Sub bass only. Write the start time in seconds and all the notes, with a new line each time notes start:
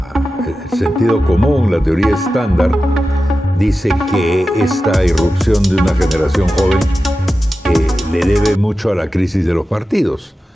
0.15 C#2
1.19 C#2
1.56 F#2
1.79 G#1
2.03 C#2
2.49 C#2
3.06 C#2
3.43 F#2
3.67 G#1
3.90 C#2
4.94 C#2
5.31 F#2
5.54 G#1
5.78 C#2
6.25 C#2
6.81 C#2
7.18 F#2
7.42 G#1
7.65 C#2